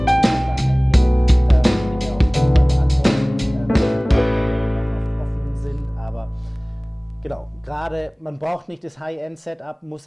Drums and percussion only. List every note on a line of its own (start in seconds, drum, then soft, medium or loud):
0.08 closed hi-hat soft
0.23 snare loud
0.23 closed hi-hat medium
0.57 closed hi-hat medium
0.94 kick loud
0.94 closed hi-hat medium
1.28 kick medium
1.28 closed hi-hat medium
1.50 kick medium
1.64 snare loud
1.64 closed hi-hat medium
2.01 closed hi-hat medium
2.20 kick medium
2.34 closed hi-hat medium
2.56 kick medium
2.69 closed hi-hat medium
2.90 closed hi-hat soft
3.04 snare loud
3.04 closed hi-hat medium
3.39 closed hi-hat medium
3.75 kick medium
3.75 snare medium
4.10 kick medium
4.10 crash medium